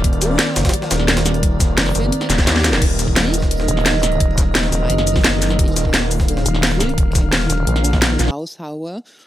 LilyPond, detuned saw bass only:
\new Staff \with { instrumentName = "Detuned saw bass" } { \clef bass \time 4/4 \key ees \minor \tempo 4 = 173 ees,,4 r8 ges,,8 r8 ees,,4.~ | ees,,4 r8 ges,,8 r2 | ees,,2~ ees,,8 r4. | r2 ges,,2 |
ees,,2~ ees,,8 r4. | r2. r8 bes,,8 | }